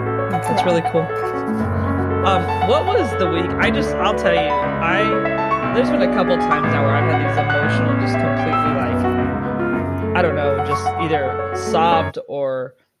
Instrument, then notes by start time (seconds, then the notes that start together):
grand piano
Already playing: A1 A2 C#4 F#4
0.06 A4
0.19 C#5
0.33 F#5
0.46 A5
0.58 F#5
0.71 A5
0.85 F#5
0.96 C#5
1.09 A4
1.22 F#4
1.33 C#4
1.47 A2
1.60 F#1
1.72 C#2
1.86 C#4
1.98 F#4
2.10 A4
2.23 C#5
2.35 F#5
2.48 A5
2.61 F#5
2.74 A5
2.87 F#5
3.00 C#5
3.12 A4
3.25 F#4
3.36 C#4
3.49 C#2
3.62 D2
3.75 D3
3.86 D4
3.99 F#4
4.12 B4
4.24 D5
4.37 F#5
4.50 B5
4.62 C#2
4.75 C#3
4.87 E4
4.99 A4
5.12 C#5
5.25 E5
5.38 A5
5.51 C#6
5.62 B1
5.75 B2
5.88 D4
6.01 G#4
6.14 D5
6.27 G#4
6.40 G#5
6.51 D6
6.63 A1
6.77 A2
6.88 C#4
7.01 F#4
7.13 F#5
7.25 C#5
7.37 F#5
7.50 F#6
7.62 A1
7.75 E2
7.88 C#4
8.01 G4
8.14 E5
8.27 C#5
8.39 G5
8.53 E6
8.65 B1
8.79 F#2
8.92 B3
9.04 F#4
9.18 C#2
9.32 G#2
9.45 B3
9.59 F4
9.73 F#2
9.88 C#3
10.02 A3
10.16 F#4
10.30 C#5
10.45 A4
10.58 F#5
10.71 C#6
10.86 F#5
10.99 C#6
11.13 F#5
11.26 A4
11.39 C#5
11.52 F#4
11.66 A3
11.80 C#3
11.92 F#2 C#5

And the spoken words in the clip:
No, that's Yeah. really cool. Um, what was the week? I just, I'll tell you, I there's been a couple times now where I've had these emotional, just completely like, I don't know, just either sobbed or